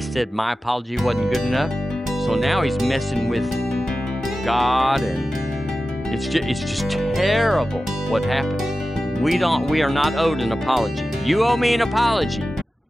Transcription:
0.00 0.18 D2 medium
0.00 0.82 D4 medium
0.00 0.32 E4 medium
0.00 0.21 G4 medium
0.00 0.82 G4 medium
0.97 1.27 G1 loud
0.97 2.42 G2 medium
0.97 1.34 B4 medium
1.18 1.54 D4 medium
1.33 1.93 G1 medium
1.33 1.70 G4 medium
1.33 2.03 D5 medium
1.54 2.63 D4 medium
1.71 2.06 G4 medium
1.90 2.26 B3 medium
2.05 3.11 G1 medium
2.05 2.79 G4 medium
2.05 2.79 B4 loud
2.27 3.34 B3 medium
2.43 3.96 G2 medium
2.63 2.99 D4 medium
2.79 3.15 G4 medium
2.79 3.48 G4 medium
3.00 4.06 D4 medium
3.15 3.45 B1 medium
3.15 3.51 G4 medium
3.35 3.70 B3 medium
3.51 3.81 B1 medium
3.51 4.23 G4 medium
3.51 4.25 G4 medium
3.71 3.96 B3 medium
3.87 4.17 C2 loud
3.87 5.31 C3 medium
4.07 4.42 E4 medium
4.23 4.83 C2 medium
4.23 4.59 G4 medium
4.23 4.93 A4 medium
4.43 5.51 E4 medium
4.60 4.95 G4 medium
4.80 5.15 D4 medium
4.95 6.01 D2 medium
4.95 5.68 G4 medium
4.95 5.34 G4 medium
5.16 6.25 D4 medium
5.32 6.85 C3 medium
5.32 6.39 G4 medium
5.52 5.87 E4 medium
5.69 6.04 G4 medium
5.89 6.86 E4 medium
6.05 6.35 C2 medium
6.05 6.42 G4 medium
6.25 6.61 D4 medium
6.42 6.71 F#1 medium
6.42 7.14 G4 medium
6.61 6.98 D4 medium
6.78 7.08 G1 loud
6.78 8.22 G2 medium
6.78 7.15 B4 medium
6.98 7.34 D4 medium
7.14 7.73 G1 loud
7.14 7.50 G4 medium
7.14 7.71 D5 loud
7.35 8.42 D4 medium
7.51 7.86 G4 medium
7.71 8.05 B3 medium
7.71 7.87 C5 loud
7.87 8.91 G1 medium
7.87 8.59 G4 medium
7.87 8.59 B4 loud
8.06 9.14 B3 medium
8.23 9.76 G2 medium
8.43 8.79 D4 medium
8.59 9.30 G4 medium
8.59 8.96 G4 medium
8.80 9.88 D4 medium
8.95 9.25 B1 medium
8.95 9.31 G4 medium
9.15 9.50 B3 medium
9.31 9.61 B1 medium
9.31 10.00 G4 medium
9.31 10.04 G4 medium
9.52 9.76 B3 medium
9.68 9.98 C2 loud
9.68 11.12 C3 medium
9.89 10.23 E4 medium
10.04 10.63 C2 loud
10.04 10.40 G4 medium
10.04 10.76 A4 medium
10.24 11.31 E4 medium
10.40 10.76 G4 medium
10.61 10.97 D4 medium
10.76 11.81 D2 medium
10.76 11.11 G4 medium
10.76 11.48 G4 medium
10.97 12.05 D4 medium
11.12 12.62 C3 medium
11.12 12.17 G4 medium
11.33 11.67 E4 soft
11.49 11.84 G4 medium
11.69 12.62 E4 medium
11.85 12.14 C2 medium
11.85 12.21 G4 medium
12.05 12.40 D4 medium
12.21 12.51 F#1 medium
12.21 12.62 G4 medium
12.41 12.62 D4 medium
12.57 12.62 G1 loud
12.57 12.62 G2 medium

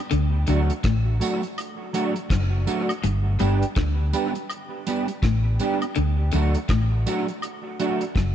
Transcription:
0.11 0.46 D2 loud
0.11 0.33 D3 medium
0.11 closed hi-hat medium
0.47 0.69 D2 medium
0.47 0.61 D3 medium
0.47 0.70 F#3 medium
0.47 0.71 A3 medium
0.47 0.71 D4 medium
0.47 0.71 F#4 medium
0.47 closed hi-hat medium
0.47 tambourine soft
0.70 closed hi-hat medium
0.84 1.19 A1 medium
0.84 1.07 A2 medium
0.84 kick loud
0.84 cross-stick loud
0.84 closed hi-hat medium
1.20 1.43 F#3 medium
1.20 1.43 A3 medium
1.20 1.42 D4 medium
1.20 1.42 F#4 medium
1.20 closed hi-hat medium
1.20 tambourine medium
1.43 muted clean electric guitar stroke soft
1.43 closed hi-hat soft
1.58 closed hi-hat medium
1.58 high woodblock medium
1.93 2.17 F#3 medium
1.93 2.16 A3 medium
1.93 2.15 D4 medium
1.93 2.15 F#4 loud
1.93 closed hi-hat medium
1.93 tambourine soft
2.16 muted clean electric guitar stroke soft
2.16 closed hi-hat medium
2.30 2.65 F#1 medium
2.30 2.53 F#2 medium
2.30 kick loud
2.30 cross-stick loud
2.30 closed hi-hat medium
2.66 2.90 F#3 medium
2.66 2.90 A3 medium
2.66 2.90 D4 medium
2.66 2.90 F#4 medium
2.66 closed hi-hat medium
2.66 tambourine medium
2.89 closed hi-hat medium
2.89 high woodblock medium
3.03 3.39 G1 loud
3.03 3.26 G2 loud
3.03 closed hi-hat medium
3.39 3.62 G1 loud
3.39 3.54 G2 medium
3.39 3.63 G3 medium
3.39 3.63 B3 medium
3.39 3.63 D4 medium
3.39 3.63 G4 medium
3.39 closed hi-hat medium
3.39 tambourine soft
3.62 closed hi-hat medium
3.76 4.12 D2 medium
3.76 3.99 D3 medium
3.76 kick loud
3.76 cross-stick loud
3.76 closed hi-hat medium
4.13 4.36 G3 medium
4.13 4.35 B3 medium
4.13 4.34 D4 medium
4.13 4.34 G4 medium
4.13 closed hi-hat medium
4.13 tambourine medium
4.35 muted clean electric guitar stroke soft
4.35 closed hi-hat soft
4.49 closed hi-hat medium
4.49 high woodblock medium
4.86 5.10 G3 medium
4.86 5.09 B3 medium
4.86 5.08 D4 medium
4.86 5.08 G4 medium
4.86 closed hi-hat medium
4.86 tambourine soft
5.08 muted clean electric guitar stroke soft
5.08 closed hi-hat medium
5.23 5.58 A1 medium
5.23 5.45 A2 medium
5.23 kick loud
5.23 cross-stick loud
5.23 closed hi-hat medium
5.59 5.83 G3 medium
5.59 5.83 B3 medium
5.59 5.83 D4 medium
5.59 5.83 G4 medium
5.59 closed hi-hat medium
5.59 tambourine medium
5.82 closed hi-hat medium
5.82 high woodblock medium
5.95 6.32 D2 loud
5.95 6.18 D3 medium
5.95 closed hi-hat medium
6.32 6.55 D2 medium
6.32 6.46 D3 medium
6.32 6.56 F#3 medium
6.32 6.57 A3 medium
6.32 6.57 D4 medium
6.32 6.57 F#4 medium
6.32 closed hi-hat medium
6.32 tambourine soft
6.55 closed hi-hat medium
6.69 7.04 A1 medium
6.69 6.92 A2 medium
6.69 kick loud
6.69 cross-stick loud
6.69 closed hi-hat medium
6.69 high woodblock medium
7.06 7.29 F#3 medium
7.06 7.28 A3 medium
7.06 7.28 D4 medium
7.06 7.28 F#4 medium
7.06 closed hi-hat medium
7.06 tambourine medium
7.28 muted clean electric guitar stroke soft
7.28 closed hi-hat soft
7.42 closed hi-hat medium
7.42 high woodblock medium
7.79 8.02 F#3 medium
7.79 8.02 A3 medium
7.79 8.03 D4 medium
7.79 8.03 F#4 medium
7.79 closed hi-hat medium
7.79 tambourine soft
8.01 closed hi-hat soft
8.16 8.35 F#1 medium
8.16 8.35 F#2 medium
8.16 kick loud
8.16 cross-stick loud
8.16 closed hi-hat medium

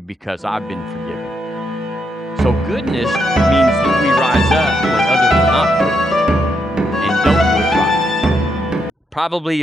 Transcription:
0.42 2.40 A2 medium
0.42 2.40 E3 medium
2.39 6.29 A2 medium
2.39 6.29 E3 medium
2.39 frame drum medium
2.71 frame drum soft
2.87 frame drum medium
3.05 3.16 C#5 medium
3.15 3.20 G5 medium
3.20 3.37 F#5 medium
3.36 3.52 E5 medium
3.36 frame drum medium
3.52 3.68 E5 medium
3.68 3.85 D5 medium
3.68 frame drum soft
3.84 4.18 C#5 medium
3.84 frame drum medium
4.18 4.34 A5 medium
4.34 4.51 A5 loud
4.34 frame drum medium
4.51 4.67 G5 medium
4.67 4.84 F#5 medium
4.67 frame drum soft
4.83 4.99 E5 medium
4.83 frame drum medium
4.99 5.15 G5 medium
5.14 5.31 F#5 medium
5.31 5.48 E5 medium
5.31 frame drum medium
5.48 5.63 D5 medium
5.63 5.80 E5 medium
5.79 6.12 C#5 medium
5.79 frame drum medium
5.97 frame drum soft
6.12 6.19 D5 medium
6.12 frame drum soft
6.28 8.90 A2 medium
6.28 8.90 E3 medium
6.28 frame drum medium
6.61 frame drum soft
6.77 frame drum medium
6.93 7.09 C#5 medium
7.09 7.26 F#5 medium
7.24 7.40 E5 medium
7.24 frame drum medium
7.40 7.58 F#5 medium
7.57 7.73 G5 medium
7.57 frame drum soft
7.72 8.22 A5 medium
7.72 frame drum medium
8.23 frame drum medium
8.56 frame drum soft
8.72 frame drum medium

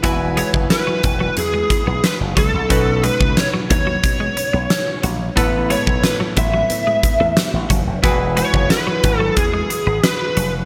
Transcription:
0.03 0.41 E1 medium
0.03 1.00 E3 medium
0.03 0.17 B3 medium
0.03 2.66 E4 medium
0.03 2.66 F#4 medium
0.03 2.67 B4 medium
0.03 2.67 G#5 medium
0.03 kick medium
0.03 closed hi-hat medium
0.37 0.50 G#3 medium
0.37 0.47 C#5 medium
0.37 closed hi-hat medium
0.54 0.66 F#1 medium
0.54 muted clean electric guitar stroke soft
0.54 kick medium
0.70 1.34 B4 medium
0.70 snare loud
0.70 closed hi-hat medium
0.87 1.00 F#3 medium
1.03 1.29 E1 medium
1.03 muted clean electric guitar stroke soft
1.03 kick medium
1.03 closed hi-hat medium
1.21 1.34 F#3 medium
1.37 1.62 E2 loud
1.37 2.04 G#4 medium
1.37 closed hi-hat medium
1.54 1.67 G#3 medium
1.70 muted clean electric guitar stroke soft
1.70 kick medium
1.70 closed hi-hat medium
1.87 2.00 B1 medium
1.87 2.00 B3 medium
2.04 2.14 B4 medium
2.04 snare loud
2.04 closed hi-hat medium
2.21 2.33 F#1 medium
2.37 2.49 C#2 medium
2.37 2.50 F#3 medium
2.37 3.04 A4 medium
2.37 kick medium
2.37 closed hi-hat medium
2.54 2.66 C2 medium
2.69 3.08 B1 medium
2.69 3.66 B2 medium
2.69 2.84 B3 medium
2.69 5.33 C#4 medium
2.69 5.33 D#4 medium
2.69 5.33 F#4 medium
2.69 5.34 B4 medium
2.69 kick medium
2.69 closed hi-hat medium
3.04 3.17 G#3 medium
3.04 3.39 B4 medium
3.04 closed hi-hat medium
3.20 3.33 C#2 medium
3.20 muted clean electric guitar stroke soft
3.20 kick medium
3.37 3.47 C#5 medium
3.37 snare loud
3.37 closed hi-hat medium
3.54 3.67 F#3 medium
3.70 3.95 D#2 medium
3.70 5.00 C#5 medium
3.70 muted clean electric guitar stroke soft
3.70 kick medium
3.70 closed hi-hat medium
3.87 4.00 F#3 medium
4.04 4.29 B2 medium
4.04 kick medium
4.04 closed hi-hat medium
4.20 4.34 G#3 medium
4.37 muted clean electric guitar stroke soft
4.37 closed hi-hat medium
4.53 4.66 B1 medium
4.53 4.67 B3 medium
4.70 snare loud
4.70 closed hi-hat medium
5.03 5.29 A#1 medium
5.03 5.17 F#3 medium
5.03 closed hi-hat medium
5.36 5.74 A1 medium
5.36 6.33 A2 medium
5.36 5.50 A3 medium
5.36 7.99 B3 medium
5.36 7.99 E4 medium
5.36 8.00 A4 medium
5.36 8.00 B4 medium
5.36 kick loud
5.36 closed hi-hat medium
5.70 5.84 G#3 medium
5.70 6.04 C#5 medium
5.70 closed hi-hat medium
5.87 6.00 B1 medium
5.87 muted clean electric guitar stroke soft
5.87 kick medium
6.04 6.13 B4 medium
6.04 snare loud
6.04 closed hi-hat medium
6.20 6.34 F#3 medium
6.37 6.62 A1 medium
6.37 7.67 E5 medium
6.37 muted clean electric guitar stroke soft
6.37 kick medium
6.37 closed hi-hat medium
6.54 6.67 F#3 medium
6.70 6.95 A2 medium
6.70 closed hi-hat medium
6.87 7.00 G#3 medium
7.03 muted clean electric guitar stroke soft
7.03 kick medium
7.03 closed hi-hat medium
7.20 7.33 E2 medium
7.20 7.34 A3 medium
7.37 snare loud
7.37 closed hi-hat medium
7.54 7.66 A1 medium
7.70 7.83 F#1 medium
7.70 7.84 F#3 medium
7.70 kick medium
7.70 closed hi-hat medium
7.87 7.99 F1 medium
8.03 8.41 E1 medium
8.03 9.00 E3 medium
8.03 8.17 B3 medium
8.03 10.65 E4 medium
8.03 10.65 F#4 medium
8.03 10.65 G#4 medium
8.03 10.65 B4 medium
8.03 kick loud
8.03 closed hi-hat medium
8.37 8.50 G#3 medium
8.37 8.71 C#5 medium
8.37 closed hi-hat medium
8.54 8.66 F#1 medium
8.54 muted clean electric guitar stroke soft
8.54 kick medium
8.70 9.18 B4 medium
8.70 snare loud
8.70 closed hi-hat medium
8.87 9.00 F#3 medium
9.04 9.29 G#1 medium
9.04 muted clean electric guitar stroke soft
9.04 kick medium
9.04 closed hi-hat medium
9.18 9.34 F#3 medium
9.18 9.33 A4 medium
9.37 9.62 E2 medium
9.37 10.00 G#4 medium
9.37 kick medium
9.37 closed hi-hat medium
9.54 9.67 G#3 medium
9.70 muted clean electric guitar stroke soft
9.70 closed hi-hat medium
9.87 9.99 G#1 medium
9.87 10.00 B3 medium
10.04 10.51 B4 medium
10.04 snare loud
10.04 closed hi-hat medium
10.37 10.62 F1 medium
10.37 10.50 F#3 medium
10.37 closed hi-hat medium

